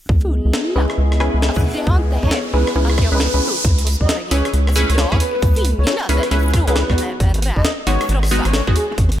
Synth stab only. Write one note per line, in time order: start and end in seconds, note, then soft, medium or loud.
0.76 0.95 C#4 medium
0.76 0.95 E4 medium
0.76 0.95 G#4 medium
0.76 0.95 B4 medium
1.20 1.34 C#4 medium
1.20 1.34 E4 medium
1.20 1.34 G#4 medium
1.20 1.34 B4 loud
1.56 1.65 C#4 medium
1.56 1.65 E4 medium
1.56 1.65 G#4 medium
1.56 1.65 B4 medium
2.54 2.67 C#4 medium
2.54 2.67 E4 medium
2.54 2.67 G#4 medium
2.54 2.67 B4 medium
2.76 3.09 C#4 medium
2.76 3.09 E4 medium
2.76 3.09 G#4 medium
2.76 3.09 B4 loud
3.12 3.31 C#4 medium
3.12 3.31 E4 medium
3.12 3.31 G#4 medium
3.12 3.31 B4 medium
3.34 3.64 C#4 medium
3.34 3.64 E4 medium
3.34 3.64 G#4 medium
3.34 3.64 B4 medium
4.31 4.50 C#4 medium
4.31 4.50 E4 medium
4.31 4.50 G#4 medium
4.31 4.50 B4 medium
4.76 4.90 C#4 medium
4.76 4.90 E4 medium
4.76 4.90 G#4 medium
4.76 4.90 B4 loud
5.12 5.20 C#4 medium
5.12 5.20 E4 medium
5.12 5.20 G#4 medium
5.12 5.20 B4 medium
6.09 6.23 C#4 medium
6.09 6.23 E4 medium
6.09 6.23 G#4 medium
6.09 6.23 B4 medium
6.31 6.64 C#4 loud
6.31 6.64 E4 medium
6.31 6.64 G#4 medium
6.31 6.64 B4 loud
6.67 6.86 C#4 medium
6.67 6.86 E4 medium
6.67 6.86 G#4 medium
6.67 6.86 B4 medium
6.90 7.85 G#3 medium
6.90 7.85 B3 medium
6.90 7.85 D#4 medium
6.90 7.85 F#4 medium
7.87 8.06 G#3 medium
7.87 8.06 B3 medium
7.87 8.06 D#4 medium
7.87 8.06 F#4 medium
8.31 8.45 G#3 medium
8.31 8.45 B3 medium
8.31 8.45 D#4 medium
8.31 8.45 F#4 loud
8.67 8.76 G#3 medium
8.67 8.76 B3 medium
8.67 8.76 D#4 medium
8.67 8.76 F#4 medium